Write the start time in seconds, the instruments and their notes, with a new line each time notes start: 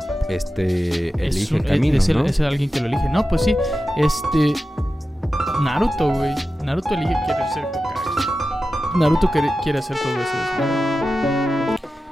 0.09 grand piano D5
2.93 grand piano G#5
3.15 grand piano E5
3.37 grand piano B4
3.58 grand piano C#5
3.73 grand piano E5
3.88 grand piano A5
4.03 grand piano C#6
4.24 grand piano C#6
5.33 grand piano D6
5.40 grand piano E6
5.47 grand piano D6
5.54 grand piano C#6
5.65 grand piano B5
5.76 grand piano A5
5.87 grand piano G#5
5.98 grand piano F#5
6.09 grand piano E5
6.20 grand piano F#5
6.86 grand piano G#5
6.97 grand piano F5
7.07 grand piano F#5
7.15 grand piano G#5
7.22 grand piano F#5
7.29 grand piano E5
7.41 grand piano G#5
7.52 grand piano A5
7.62 grand piano C#5
7.74 grand piano F#5
7.84 grand piano B5
7.96 grand piano C#6
8.06 grand piano D6
8.17 grand piano E6
8.28 grand piano C#6
8.40 grand piano D6
8.51 grand piano F#5
8.62 grand piano B5
8.73 grand piano D6
8.83 grand piano C#6
8.94 grand piano C6
9.05 grand piano B5
9.15 grand piano A5
9.26 grand piano G#5
9.37 grand piano A5
9.48 grand piano G#5
9.59 grand piano G#5
9.95 trumpet A4
10.16 trumpet F#4
10.58 grand piano C#3 C#4 C#5, trumpet E4
11.01 grand piano A3 A4 A5, trumpet F#4
11.23 grand piano C#3 C#4 C#5
11.47 trumpet E4
11.68 grand piano A3 A4 A5